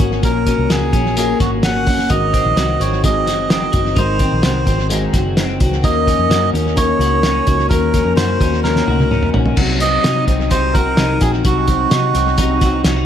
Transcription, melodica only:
0, 0, Header, 1, 2, 480
1, 0, Start_track
1, 0, Tempo, 467290
1, 239, Time_signature, 4, 2, 24, 8
1, 13405, End_track
2, 0, Start_track
2, 0, Title_t, "Melodica"
2, 0, Program_c, 0, 22
2, 247, Note_on_c, 0, 70, 92
2, 718, Note_on_c, 0, 68, 83
2, 737, Note_off_c, 0, 70, 0
2, 1190, Note_off_c, 0, 68, 0
2, 1206, Note_on_c, 0, 68, 90
2, 1425, Note_off_c, 0, 68, 0
2, 1444, Note_on_c, 0, 66, 79
2, 1551, Note_off_c, 0, 66, 0
2, 1689, Note_on_c, 0, 78, 93
2, 2161, Note_on_c, 0, 75, 97
2, 2178, Note_off_c, 0, 78, 0
2, 2882, Note_on_c, 0, 73, 82
2, 2901, Note_off_c, 0, 75, 0
2, 3103, Note_off_c, 0, 73, 0
2, 3131, Note_on_c, 0, 75, 88
2, 3596, Note_off_c, 0, 75, 0
2, 3612, Note_on_c, 0, 75, 81
2, 4084, Note_on_c, 0, 72, 90
2, 4099, Note_off_c, 0, 75, 0
2, 4544, Note_off_c, 0, 72, 0
2, 4560, Note_on_c, 0, 72, 78
2, 5005, Note_off_c, 0, 72, 0
2, 5998, Note_on_c, 0, 75, 105
2, 6677, Note_off_c, 0, 75, 0
2, 6955, Note_on_c, 0, 73, 113
2, 7877, Note_off_c, 0, 73, 0
2, 7901, Note_on_c, 0, 70, 86
2, 8356, Note_off_c, 0, 70, 0
2, 8383, Note_on_c, 0, 72, 88
2, 8838, Note_off_c, 0, 72, 0
2, 8868, Note_on_c, 0, 70, 80
2, 9553, Note_off_c, 0, 70, 0
2, 10076, Note_on_c, 0, 75, 110
2, 10525, Note_off_c, 0, 75, 0
2, 10795, Note_on_c, 0, 72, 103
2, 11027, Note_on_c, 0, 70, 98
2, 11045, Note_off_c, 0, 72, 0
2, 11512, Note_on_c, 0, 68, 84
2, 11529, Note_off_c, 0, 70, 0
2, 11622, Note_off_c, 0, 68, 0
2, 11769, Note_on_c, 0, 66, 83
2, 13164, Note_off_c, 0, 66, 0
2, 13405, End_track
0, 0, End_of_file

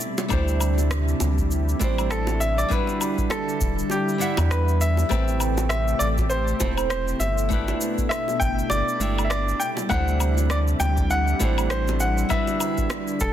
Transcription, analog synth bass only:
0, 0, Header, 1, 2, 480
1, 0, Start_track
1, 0, Tempo, 600000
1, 246, Time_signature, 4, 2, 24, 8
1, 10660, End_track
2, 0, Start_track
2, 0, Title_t, "Analog synth bass"
2, 0, Program_c, 0, 38
2, 248, Note_on_c, 0, 38, 91
2, 914, Note_off_c, 0, 38, 0
2, 969, Note_on_c, 0, 38, 89
2, 1395, Note_off_c, 0, 38, 0
2, 1451, Note_on_c, 0, 33, 84
2, 2116, Note_off_c, 0, 33, 0
2, 2888, Note_on_c, 0, 28, 86
2, 3062, Note_off_c, 0, 28, 0
2, 3503, Note_on_c, 0, 40, 90
2, 4033, Note_off_c, 0, 40, 0
2, 4088, Note_on_c, 0, 33, 93
2, 4755, Note_off_c, 0, 33, 0
2, 4805, Note_on_c, 0, 33, 94
2, 5233, Note_off_c, 0, 33, 0
2, 5288, Note_on_c, 0, 28, 91
2, 5715, Note_off_c, 0, 28, 0
2, 5758, Note_on_c, 0, 31, 83
2, 6190, Note_off_c, 0, 31, 0
2, 6729, Note_on_c, 0, 31, 97
2, 6902, Note_off_c, 0, 31, 0
2, 6965, Note_on_c, 0, 31, 103
2, 7060, Note_off_c, 0, 31, 0
2, 7199, Note_on_c, 0, 31, 91
2, 7630, Note_off_c, 0, 31, 0
2, 7931, Note_on_c, 0, 38, 95
2, 8596, Note_off_c, 0, 38, 0
2, 8641, Note_on_c, 0, 38, 95
2, 9071, Note_off_c, 0, 38, 0
2, 9128, Note_on_c, 0, 33, 94
2, 9795, Note_off_c, 0, 33, 0
2, 10566, Note_on_c, 0, 28, 99
2, 10660, Note_off_c, 0, 28, 0
2, 10660, End_track
0, 0, End_of_file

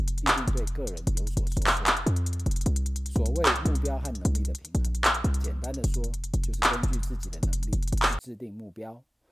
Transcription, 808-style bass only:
0, 0, Header, 1, 2, 480
1, 0, Start_track
1, 0, Tempo, 397351
1, 1294, Time_signature, 4, 2, 24, 8
1, 9892, End_track
2, 0, Start_track
2, 0, Title_t, "808-style bass"
2, 0, Program_c, 0, 38
2, 0, Note_on_c, 0, 29, 104
2, 550, Note_off_c, 0, 29, 0
2, 574, Note_on_c, 0, 29, 106
2, 1265, Note_off_c, 0, 29, 0
2, 1293, Note_on_c, 0, 29, 118
2, 1639, Note_off_c, 0, 29, 0
2, 1654, Note_on_c, 0, 29, 105
2, 1884, Note_off_c, 0, 29, 0
2, 1894, Note_on_c, 0, 29, 101
2, 2470, Note_off_c, 0, 29, 0
2, 2493, Note_on_c, 0, 41, 108
2, 2955, Note_off_c, 0, 41, 0
2, 2974, Note_on_c, 0, 29, 104
2, 3204, Note_off_c, 0, 29, 0
2, 3214, Note_on_c, 0, 36, 114
2, 3790, Note_off_c, 0, 36, 0
2, 3814, Note_on_c, 0, 36, 106
2, 4390, Note_off_c, 0, 36, 0
2, 4414, Note_on_c, 0, 36, 111
2, 5105, Note_off_c, 0, 36, 0
2, 5134, Note_on_c, 0, 36, 121
2, 5480, Note_off_c, 0, 36, 0
2, 5734, Note_on_c, 0, 34, 104
2, 6310, Note_off_c, 0, 34, 0
2, 6334, Note_on_c, 0, 36, 108
2, 7025, Note_off_c, 0, 36, 0
2, 7054, Note_on_c, 0, 29, 114
2, 7630, Note_off_c, 0, 29, 0
2, 7654, Note_on_c, 0, 29, 103
2, 8230, Note_off_c, 0, 29, 0
2, 8254, Note_on_c, 0, 29, 110
2, 8945, Note_off_c, 0, 29, 0
2, 8974, Note_on_c, 0, 29, 118
2, 9320, Note_off_c, 0, 29, 0
2, 9334, Note_on_c, 0, 29, 100
2, 9564, Note_off_c, 0, 29, 0
2, 9574, Note_on_c, 0, 29, 101
2, 9892, Note_off_c, 0, 29, 0
2, 9892, End_track
0, 0, End_of_file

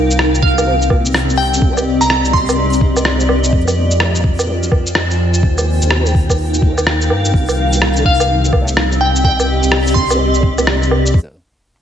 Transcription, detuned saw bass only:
0, 0, Header, 1, 2, 480
1, 0, Start_track
1, 0, Key_signature, -3, "minor"
1, 0, Tempo, 476190
1, 1636, Time_signature, 4, 2, 24, 8
1, 11321, End_track
2, 0, Start_track
2, 0, Title_t, "Detuned saw bass"
2, 0, Program_c, 0, 39
2, 0, Note_on_c, 0, 36, 91
2, 422, Note_off_c, 0, 36, 0
2, 430, Note_on_c, 0, 36, 88
2, 2005, Note_off_c, 0, 36, 0
2, 2029, Note_on_c, 0, 36, 100
2, 2345, Note_off_c, 0, 36, 0
2, 2357, Note_on_c, 0, 36, 87
2, 3545, Note_off_c, 0, 36, 0
2, 3552, Note_on_c, 0, 41, 93
2, 4263, Note_off_c, 0, 41, 0
2, 4277, Note_on_c, 0, 41, 93
2, 5477, Note_on_c, 0, 39, 86
2, 5492, Note_off_c, 0, 41, 0
2, 5848, Note_off_c, 0, 39, 0
2, 5867, Note_on_c, 0, 39, 100
2, 6185, Note_off_c, 0, 39, 0
2, 6195, Note_on_c, 0, 39, 92
2, 7157, Note_on_c, 0, 43, 91
2, 7172, Note_off_c, 0, 39, 0
2, 7295, Note_off_c, 0, 43, 0
2, 7306, Note_on_c, 0, 43, 97
2, 7388, Note_off_c, 0, 43, 0
2, 7397, Note_on_c, 0, 36, 96
2, 8105, Note_off_c, 0, 36, 0
2, 8119, Note_on_c, 0, 36, 92
2, 9689, Note_off_c, 0, 36, 0
2, 9705, Note_on_c, 0, 36, 107
2, 10024, Note_off_c, 0, 36, 0
2, 10033, Note_on_c, 0, 36, 91
2, 11223, Note_off_c, 0, 36, 0
2, 11233, Note_on_c, 0, 41, 95
2, 11321, Note_off_c, 0, 41, 0
2, 11321, End_track
0, 0, End_of_file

